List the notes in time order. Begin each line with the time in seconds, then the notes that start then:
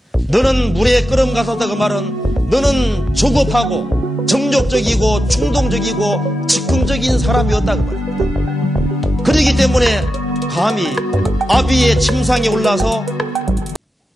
0.14 B1 D3 A3 B3 F#4, kick
0.30 B4
0.42 F#1 C#5, kick
0.70 B4
0.85 F#4, kick
0.97 B4
1.13 kick
1.41 B4
1.53 A4
1.68 F#5
1.81 F#3
2.08 F#4
2.24 F#1 B4
2.36 B1 C#4 C#5, kick
2.64 F#1 B4, kick
2.80 F#4
2.92 B4
3.07 kick
3.35 B4, kick
3.47 A4
3.63 F#5
3.75 F#3
3.91 B1
4.03 F#4
4.19 B4
4.31 C#5
4.59 E1 G3 B3 E4 B4, kick
4.74 G4
4.86 B1 B4, kick
5.30 B4, kick
5.42 A4
5.57 G5, kick
5.70 G3
5.97 G4
6.13 B4
6.25 C#5
6.53 B4
6.69 E2 G4
6.81 E1 D4 B4, kick
7.09 B1, kick
7.24 B4
7.36 A4
7.52 G5, kick
7.64 G3
7.80 kick
7.92 G4
8.07 B4
8.20 D1 G4
8.35 G1
8.47 G5
8.63 G3
8.75 E1 G4
8.91 G4
9.03 G1 D3 F#4, kick, closed hi-hat
9.19 B4, closed hi-hat
9.31 D2 A4, kick, closed hi-hat
9.46 G5, closed hi-hat
9.59 G3, closed hi-hat
9.74 kick
9.86 G4, cross-stick, closed hi-hat
10.02 B4, kick, closed hi-hat
10.14 C#5, closed hi-hat
10.36 closed hi-hat
10.42 B4, closed hi-hat
10.57 G4, closed hi-hat
10.70 B4, closed hi-hat
10.85 G5, closed hi-hat
10.88 closed hi-hat
10.91 closed hi-hat
10.94 cross-stick, closed hi-hat
10.97 closed hi-hat
11.13 G2 B4, closed hi-hat
11.25 G1 A4, kick, closed hi-hat
11.41 G5, closed hi-hat
11.53 D2 G3, kick, closed hi-hat
11.69 closed hi-hat
11.81 G4, closed hi-hat
11.96 B4, kick
12.09 C#5, cross-stick, closed hi-hat
12.24 kick, closed hi-hat
12.27 closed hi-hat
12.32 closed hi-hat
12.36 B4, closed hi-hat
12.42 closed hi-hat
12.46 closed hi-hat
12.52 G4, closed hi-hat
12.64 B4, closed hi-hat
12.80 G1 G5, closed hi-hat
12.92 closed hi-hat
13.07 B4, closed hi-hat
13.20 A4, cross-stick
13.35 G5, closed hi-hat
13.47 A1 E3 G3 A3 B3 A4, kick, closed hi-hat
13.57 closed hi-hat
13.66 closed hi-hat
13.69 closed hi-hat